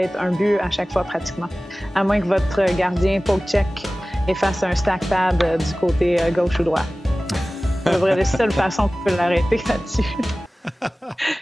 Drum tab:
HH |--------|--------|o-o-o-o-|o-o-o-o-|
SD |--------|--------|--o---o-|--o---o-|
BD |--------|--------|o---o---|o---o---|

HH |o-o-o-o-|o-o-o-o-|o-o-o-o-|o-o-o-o-|
SD |--o---o-|--o---o-|--o---o-|--o---o-|
BD |o---o---|o---o---|o---o---|o---o---|

HH |o-o-o-o-|
SD |--o---o-|
BD |o---o---|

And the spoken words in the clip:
être un but à chaque fois pratiquement. À moins que votre gardien poke check et fasse un stack pad euh, du côté gauche ou droit. C'est la seule façon qu'on peut l'arrêter là-dessus.